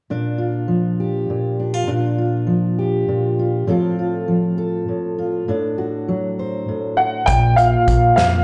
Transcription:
0.10 A#2 D4
0.38 F4
0.68 F3
1.00 G4
1.30 A#2
1.60 D4
1.74 F4
1.87 A#2 D4
2.18 F4
2.47 F3
2.79 G4
3.08 A#2
3.39 F4
3.67 A2 F3 C4 F4 A4
3.99 F4
4.28 F3
4.58 A4
4.88 A2
5.18 F4
5.48 A2 D4
5.78 F#4
6.08 F#3
6.39 C5
6.69 A2
6.97 F#4 F#5
7.26 A#1 A#2 G5, kick, closed hi-hat
7.56 F4 F5, closed hi-hat
7.88 A#1 A#4, kick, closed hi-hat
8.16 F2 F3 F4 F5, snare, closed hi-hat

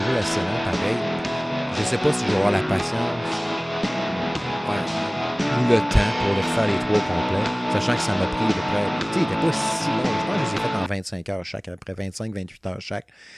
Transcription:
Already playing: E1 E3 G#3 B3 E4
0.21 A1 E3 G#3 B3 E4, closed hi-hat
0.46 E1 E3 G#3 B3 E4
0.72 B1 E3 G#3 B3 E4, snare, closed hi-hat
0.99 E1
1.24 E1 E3 G#3 B3 E4, kick, closed hi-hat
1.51 C#2
1.75 B1 B2 F#3 B3 F#4, closed hi-hat
2.01 B1 B2 F#3 B3 F#4
2.27 B1 B2 F#3 B3 F#4, snare, closed hi-hat
2.55 D#2
2.78 E1 E3 G#3 B3 E4 G#4, kick, closed hi-hat
3.07 E1
3.31 A1 E3 G#3 B3 E4 G#4, closed hi-hat
3.57 E1 E3 G#3 B3 E4 G#4
3.82 B1 E3 G#3 B3 E4 G#4, snare, closed hi-hat
4.10 E1
4.35 E1 E3 G#3 B3 E4 G#4, kick, closed hi-hat
4.62 E1
4.86 A1 E3 G#3 B3 E4 G#4, closed hi-hat
5.12 E1 E3 G#3 B3 E4 G#4
5.38 D2 D3 A3 D4 A4, snare, closed hi-hat
5.65 A#1
5.89 B1 B2 D#3 F#3 B3 D#4 A4, kick, crash
6.17 B1
6.41 E2 B2 D#3 F#3 B3 D#4 A4, closed hi-hat
6.67 B1 B2 D#3 F#3 B3 D#4 A4
6.92 F#1 B2 D#3 F#3 B3 D#4 A4, snare, closed hi-hat
7.20 B1
7.44 B1 B2 D#3 F#3 B3 D#4 A4, kick, closed hi-hat
7.72 B1
7.96 E2 B2 D#3 F#3 B3 D#4 A4, closed hi-hat
8.22 B1 B2 D#3 F#3 B3 D#4 A4
8.48 F#1 B2 D#3 F#3 B3 D#4 A4, snare, closed hi-hat
8.75 G#1
9.00 A1 A2 E3 A3 C#4 E4 A4, kick, closed hi-hat
9.28 A1
9.51 C#2 A2 E3 A3 C#4 E4 A4, closed hi-hat
9.79 A1 A2 E3 A3 C#4 E4 A4
10.04 E1 A2 E3 A3 C#4 E4 A4, snare, closed hi-hat
10.32 A1
10.56 A1 A2 E3 A3 C#4 E4 A4, kick, closed hi-hat

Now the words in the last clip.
jeux assez longs, pareil. Puis je sais pas si je vais avoir la patience ou, ou le temps pour les refaire les trois au complet, sachant que ça m'a pris à peu près. Tu sais, il n'était pas si long. Je pense que je les ai fait en 25 heures chaque, après 25-28 heures chaque.